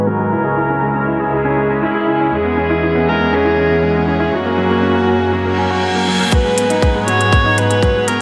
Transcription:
Already playing: string section G#2 D#3 B3 F#4, felt piano F#3 G#3 B3 D#4
0.07 felt piano F#3, viola A#4
0.19 felt piano G#3
0.32 string section C#2 C#3 G#3 E4, felt piano E4
0.44 felt piano G#4
0.57 felt piano E4
0.70 felt piano C#4
0.82 felt piano G#3
0.95 felt piano C#4
1.07 felt piano E4
1.20 felt piano G#4
1.32 felt piano G#4, viola G#4
1.45 felt piano C#4
1.57 felt piano G#3
1.69 felt piano C#4
1.82 felt piano E4, viola E4
1.95 felt piano G#4
2.07 felt piano E4
2.20 felt piano C#4
2.32 string section E2 E3 C#4, felt piano G#3, viola G#4
2.45 felt piano B3
2.57 felt piano C#4
2.70 felt piano E4
2.83 felt piano E4
2.95 felt piano B3
3.08 felt piano G#3, viola A#4
3.20 felt piano B3
3.33 felt piano C#4, viola G#4
3.45 felt piano E4
3.58 felt piano C#4
3.70 felt piano B3
3.83 felt piano G#3
3.95 felt piano B3
4.07 felt piano C#4, viola G#4
4.20 felt piano E4
4.33 string section F#2 F#3 A#3, felt piano F#4, viola F#4
4.45 felt piano A#3
4.57 felt piano F#3
4.70 felt piano A#3
4.83 felt piano C#4
4.95 felt piano F#4
5.07 felt piano C#4
5.20 felt piano A#3
5.33 felt piano F#3, reverse cymbal
5.45 felt piano A#3
5.58 felt piano C#4
5.71 felt piano F#4
5.83 felt piano F#4
5.95 felt piano A#3
6.08 felt piano F#3
6.19 felt piano A#3
6.32 string section G#2 F#3 B3 G#4, felt piano F#3, viola B4, kick, closed hi-hat
6.45 felt piano G#3
6.58 felt piano B3, closed hi-hat
6.70 felt piano D#4, closed hi-hat
6.82 felt piano D#4, kick, closed hi-hat
6.95 felt piano G#3
7.07 felt piano F#3, viola C#5, closed hi-hat
7.20 felt piano G#3, closed hi-hat
7.33 felt piano B3, kick, closed hi-hat
7.45 felt piano D#4
7.57 felt piano B3, viola B4, closed hi-hat
7.70 felt piano G#3, closed hi-hat
7.83 felt piano F#3, kick, closed hi-hat
7.95 felt piano G#3
8.08 felt piano B3, viola A#4, closed hi-hat

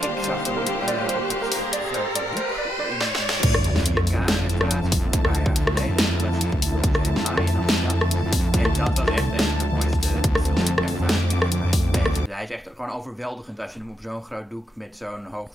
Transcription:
Already playing: supersaw synth D3, string section D4 C5 F5, riser
0.03 supersaw synth G3 A#3 G4, string section G4, grand piano D5, closed hi-hat
0.14 grand piano G4
0.24 grand piano C5, closed hi-hat
0.36 grand piano G4
0.45 grand piano G4, closed hi-hat
0.57 grand piano A#4
0.67 grand piano G4, closed hi-hat
0.88 grand piano D5, closed hi-hat
0.99 grand piano G4
1.09 grand piano C5, closed hi-hat
1.21 grand piano G4
1.30 grand piano G4, closed hi-hat
1.42 grand piano A#4
1.50 grand piano G4, string section A#5, open hi-hat
1.63 grand piano G4
1.73 grand piano D5, closed hi-hat
1.84 grand piano G4
1.94 grand piano C5, closed hi-hat
2.06 grand piano G4
2.15 grand piano D5, closed hi-hat
2.27 grand piano G4
2.37 grand piano C5, closed hi-hat
2.48 grand piano G4
2.58 grand piano D5
2.69 grand piano G4
2.79 grand piano D5
2.91 grand piano G4
3.01 grand piano D5, snare
3.12 grand piano G4, snare
3.22 grand piano D5
3.29 snare
3.33 grand piano G4
3.43 wobble bass D2, supersaw synth D3 F3 A3 E4, kick, closed hi-hat, crash, sub drop
3.54 cross-stick
3.64 closed hi-hat
3.76 wobble bass F2, snare
3.86 closed hi-hat
3.97 wobble bass F2, cross-stick
4.07 open hi-hat
4.18 wobble bass F2
4.27 string section A5, snare, closed hi-hat
4.49 closed hi-hat
4.61 cross-stick
4.71 closed hi-hat
4.82 wobble bass F2
4.92 kick, open hi-hat
5.13 kick, closed hi-hat
5.25 wobble bass D2, cross-stick
5.35 closed hi-hat
5.46 wobble bass D2, kick
5.56 closed hi-hat
5.67 cross-stick
5.77 cross-stick, open hi-hat
5.89 wobble bass F2
5.98 snare, closed hi-hat
6.20 closed hi-hat
6.41 closed hi-hat
6.52 wobble bass D2, kick
6.62 open hi-hat
6.84 wobble bass D2, kick, closed hi-hat
6.95 cross-stick
7.05 closed hi-hat
7.16 wobble bass F2, snare
7.26 closed hi-hat
7.37 wobble bass F2, cross-stick
7.47 open hi-hat
7.59 wobble bass F2
7.69 snare, closed hi-hat
7.90 closed hi-hat
8.01 cross-stick
8.11 closed hi-hat
8.23 wobble bass F2
8.33 kick, open hi-hat
8.54 kick, closed hi-hat
8.65 wobble bass D2, cross-stick
8.75 closed hi-hat
8.86 wobble bass D2, kick
8.96 closed hi-hat
9.08 cross-stick
9.18 cross-stick, open hi-hat
9.29 wobble bass D2
9.39 snare, closed hi-hat
9.60 closed hi-hat
9.72 wobble bass D2
9.81 closed hi-hat
9.93 kick
10.03 open hi-hat
10.14 wobble bass D2
10.24 wobble bass D2, supersaw synth C4, kick, closed hi-hat
10.35 cross-stick
10.45 closed hi-hat
10.57 wobble bass F2, snare
10.67 closed hi-hat
10.78 wobble bass F2, cross-stick
10.88 open hi-hat
10.99 wobble bass F2
11.08 string section D6, snare, closed hi-hat
11.30 closed hi-hat
11.42 cross-stick
11.52 closed hi-hat
11.63 wobble bass F2
11.73 kick, open hi-hat
11.94 kick, closed hi-hat
12.06 wobble bass D2, cross-stick
12.15 closed hi-hat

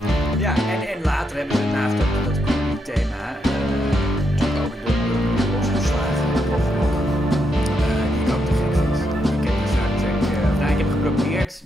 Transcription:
0.08 picked electric bass D2, overdriven electric guitar D3 A3 D4, tonewheel organ F4 A4 D5, kick, crash
0.33 picked electric bass D2, overdriven electric guitar D3 A3, crash
0.56 picked electric bass A2, overdriven electric guitar A3 E4 A4, snare, crash
0.80 crash
1.04 kick, crash
1.29 crash
1.51 picked electric bass G#2, overdriven electric guitar G#3 D#4 G#4, tonewheel organ D#4 G#4 D#5, snare, crash
1.77 crash
1.99 picked electric bass G1, overdriven electric guitar G2 D3 G3, tonewheel organ D4 G4 D5, kick, crash
2.25 picked electric bass G1, overdriven electric guitar G2 D3, crash
2.48 picked electric bass D2, overdriven electric guitar D3 A3 D4, snare, crash
2.72 crash
2.96 kick, crash
3.20 crash
3.43 picked electric bass C#2, overdriven electric guitar C#3 G#3 C#4, tonewheel organ C#4 G#4 C#5, snare, crash
3.68 crash
3.82 snare
3.92 picked electric bass G1, overdriven electric guitar G2 D3 G3, tonewheel organ D4 G4 D5, kick, crash
4.16 picked electric bass G1, overdriven electric guitar G2 D3, crash
4.40 picked electric bass D2, overdriven electric guitar D3 A3 D4, snare, crash
4.66 crash
4.87 picked electric bass A#1, overdriven electric guitar A#2 F3 A#3, tonewheel organ F4 A#4 F5, kick, crash
5.14 crash
5.36 picked electric bass G1, overdriven electric guitar G2 D3 G3, tonewheel organ D4 G4 D5, snare, crash
5.63 snare
5.74 snare
5.83 picked electric bass D2, overdriven electric guitar D3 F3 A3 D4, tonewheel organ F3 A3 D4, kick, crash
6.10 picked electric bass D2, snare
6.30 picked electric bass C2, tonewheel organ G#4
6.34 tonewheel organ C4 A4, snare, open hi-hat
6.58 picked electric bass A2, tonewheel organ D4 G4, kick
6.82 picked electric bass D2, tonewheel organ D4, kick, open hi-hat
7.07 picked electric bass D2
7.30 picked electric bass D2, snare, open hi-hat
7.53 picked electric bass G2, overdriven electric guitar D3 F3 A3 D4, kick
7.69 snare
7.78 picked electric bass D2, overdriven electric guitar D3 F3 A3 D4, kick, open hi-hat
8.03 picked electric bass D2, snare
8.26 picked electric bass C2, snare, open hi-hat
8.51 picked electric bass A2, tonewheel organ F3 A3 D4, kick
8.73 picked electric bass D2, tonewheel organ C#5, kick, open hi-hat
8.77 tonewheel organ D5
9.00 picked electric bass D2, tonewheel organ C5
9.15 tonewheel organ A4
9.23 picked electric bass D2, tonewheel organ C5, snare, open hi-hat
9.38 tonewheel organ A4
9.46 picked electric bass G2, overdriven electric guitar D3 F3 A3 D4, tonewheel organ G4, kick
9.60 tonewheel organ C5
9.72 picked electric bass G1, overdriven electric guitar G2 D3 G3 A#3 D4, tonewheel organ F4 D5, kick, open hi-hat
9.97 picked electric bass G1
10.21 picked electric bass F1, snare, open hi-hat
10.43 picked electric bass D2, tonewheel organ G3 A#3 D4, kick
10.69 picked electric bass G1, kick, open hi-hat
10.94 picked electric bass G1
11.17 picked electric bass G1, tonewheel organ G3 A#3 D4, snare, open hi-hat
11.40 picked electric bass C2, overdriven electric guitar D3 G3 A#3 D4, kick

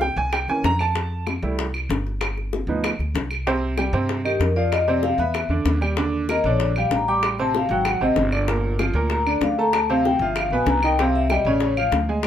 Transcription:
Already playing: upright bass C2
0.01 upright piano G5, high bongo
0.16 upright bass C2, upright piano G#5
0.33 upright piano G5, high bongo, claves
0.48 upright bass E2, upright piano E3 A#3 C#4 G#5, high bongo
0.64 upright bass F2, upright piano A#5, high bongo, low bongo
0.79 upright piano A5, high bongo, claves
0.95 high bongo
1.27 high bongo, claves
1.43 upright bass C2, upright piano G3 A3 E4, high bongo
1.59 high bongo
1.74 high bongo, claves
1.89 upright bass G1, high bongo, low bongo
2.07 high bongo
2.21 high bongo, claves
2.37 high bongo
2.53 high bongo
2.67 upright bass D2, upright piano F3 B3 D#4
2.84 high bongo, claves
2.99 upright bass D2, high bongo
3.15 upright bass C2, high bongo, low bongo
3.31 high bongo, claves
3.47 upright piano C3 C4 C5, high bongo
3.78 upright piano G3 G4 G5, high bongo, claves
3.93 upright bass G2, upright piano C3 C4 C5
4.09 high bongo
4.25 upright piano D#3 D#4 D#5, vibraphone G4, claves
4.40 upright bass F2, vibraphone A#4, high bongo, low bongo
4.56 upright piano F3 F4 F5, vibraphone D5
4.72 vibraphone D#5, high bongo, claves
4.88 upright piano C3 C4 C5, vibraphone D5, high bongo
5.03 vibraphone F5, high bongo
5.18 upright bass E2, upright piano B3 B4 B5, vibraphone E5, high bongo
5.34 high bongo, claves
5.49 upright bass E2, upright piano D3 D4 D5
5.65 upright bass D#2, high bongo, low bongo
5.81 upright piano G3 G4 G5, high bongo, claves
5.97 upright piano D3 D4 D5, high bongo
6.29 upright piano A#3 A#4 A#5, vibraphone D#5, high bongo, claves
6.44 upright bass A#1, upright piano D3 D4 D5, vibraphone C#5
6.60 vibraphone D5, high bongo
6.76 upright piano G3 G4 G5, vibraphone F5, claves
6.91 upright bass A1, high bongo, low bongo
6.95 vibraphone A#5
7.08 upright piano G3 G4 G5, vibraphone D6
7.23 vibraphone C6, high bongo, claves
7.39 upright piano C3 C4 C5, vibraphone A5, high bongo
7.55 vibraphone F5, high bongo
7.69 upright bass G#1, upright piano F#3 F#4 F#5, vibraphone G5, high bongo
7.85 vibraphone F#5, high bongo, claves
8.01 upright bass G#1, upright piano C3 C4 C5, vibraphone D#5
8.16 upright bass G1, high bongo, low bongo
8.32 upright piano D3 D4 D5, high bongo, claves
8.48 upright piano A#2 A#3 A#4, high bongo
8.79 upright piano F3 F4 F5, high bongo, claves
8.94 upright bass D2, upright piano A#2 A#3 A#4
9.10 vibraphone A#5, high bongo
9.26 upright piano D3 D4 D5, vibraphone D5, claves
9.41 upright bass D2, vibraphone F5, high bongo, low bongo
9.58 upright piano A3 A4 A5, vibraphone A#5
9.73 vibraphone A5, high bongo, claves
9.89 upright piano C3 C4 C5, vibraphone F5, high bongo
10.05 vibraphone G5, high bongo
10.19 upright bass G1, upright piano F3 F4 F5, vibraphone E5, high bongo
10.36 vibraphone F5, high bongo, claves
10.50 upright bass A#1, upright piano B2 B3 B4, vibraphone G#5
10.66 upright bass C2, vibraphone A#5, high bongo, low bongo
10.83 upright piano D#3 D#4 D#5, vibraphone G5, high bongo, claves
10.99 upright piano C3 C4 C5, vibraphone F5, high bongo
11.16 vibraphone E5
11.30 upright piano G3 G4 G5, vibraphone D#5, high bongo, claves
11.45 upright bass A1, upright piano C#3 C#4 C#5, vibraphone D5
11.60 vibraphone C#5, high bongo
11.77 upright piano F3 F4 F5, vibraphone F5, claves
11.92 upright bass D2, high bongo, low bongo
12.09 upright piano G#3 G#4 G#5
12.23 high bongo

